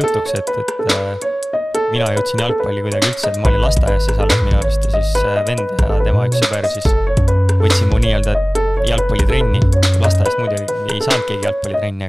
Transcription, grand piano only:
X:1
M:4/4
L:1/16
Q:1/4=141
K:F#dor
V:1 name="Grand piano"
A2 c2 B3 A B3 c3 d2 | A2 c2 B3 A B3 c3 d2 | B2 d2 B3 A B3 c3 d2 | B2 d2 B3 A B3 c3 d2 |
A2 c2 B3 A B3 c3 d2 | A2 c2 B3 A B3 c3 d2 | B2 d2 B3 A B3 c3 d2 |]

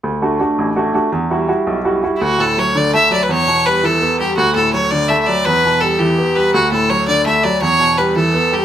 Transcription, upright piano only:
X:1
M:6/8
L:1/8
Q:3/8=111
K:D
V:1 name="Upright piano" clef=bass
D,, [A,DF] [A,DF] A,,, [A,DF] [A,DF] | E,, [G,EF] [G,EF] B,,, [G,EF] [G,EF] | D,, A,, F, D, A, F, | E,, B,, G, E, B, G, |
D,, A,, F, D, A, F, | E,, B,, G, E, B, G, | D,, A,, F, D, A, F, | E,, B,, G, E, B, G, |]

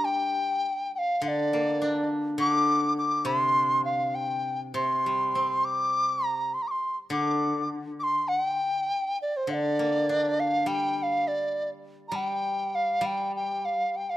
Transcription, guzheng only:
X:1
M:2/4
L:1/8
Q:1/4=102
K:none
V:1 name="Guzheng" clef=bass
[G,DG]2 z2 | D, _B, D2 | D,3 C,- | C,4 |
C, G, C2- | C2 z2 | D,4- | D,2 z2 |
D, _B, D2 | G,4- | G, G,3 | G,4 |]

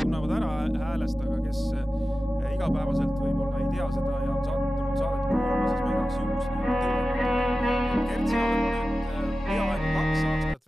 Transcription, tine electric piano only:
X:1
M:4/4
L:1/8
Q:"Swing 16ths" 1/4=91
K:G#m
V:1 name="Tine electric piano"
[F,A,B,D]8 | [E,G,B,C]8 | [F,G,B,D]8 | [=G,A,CD]8 |]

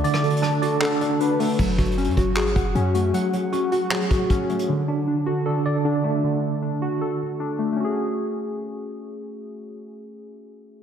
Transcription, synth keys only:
X:1
M:4/4
L:1/8
Q:1/4=155
K:F#m
V:1 name="Synth keys"
[D,A,DA]2 D F A2 D A, | F,2 C F G2 C A, | F,2 C F G2 C A, | D,2 D F A2 D A, |
D,2 D F A2 D A, | [A,CFG]8- | [A,CFG]8 |]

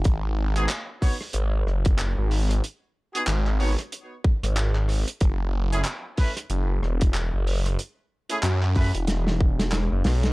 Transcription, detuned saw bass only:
X:1
M:4/4
L:1/16
Q:"Swing 16ths" 1/4=93
K:G#phr
V:1 name="Detuned saw bass" clef=bass
G,,,4 z4 G,,,2 F,,,3 G,,,3 | z4 G,,,3 z4 G,,,4 z | F,,,4 z4 F,,,2 E,,,3 F,,,3 | z4 F,,3 E,,,6 F,,, B,,,2 |]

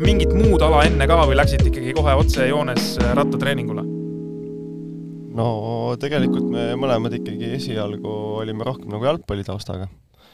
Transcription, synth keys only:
X:1
M:4/4
L:1/8
Q:"Swing 16ths" 1/4=78
K:C#dor
V:1 name="Synth keys"
[B,CEGd]6 [E,B,CAd]2 | [E,A,CDG]8 | [F,B,CEG]8 |]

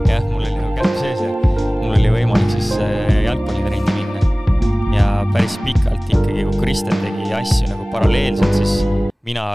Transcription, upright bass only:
X:1
M:4/4
L:1/16
Q:"Swing 16ths" 1/4=79
K:Gm
V:1 name="Upright bass" clef=bass
G,,,4 z3 G,,,3 B,,,2 G,,,4 | C,,4 z3 C,, G,,, G,,, G,,2 z G,,, F,,,2 | G,,,3 z4 A,,, z2 G,,,2 G,,,2 _A,,, z |]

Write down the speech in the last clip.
jah, mul oli nagu käpp sees ja mul oli võimalik siis äh, jalgpallitrenni minna ja päris pikalt ikkagi, kui Kristjan tegi asju nagu paralleelselt, siis mina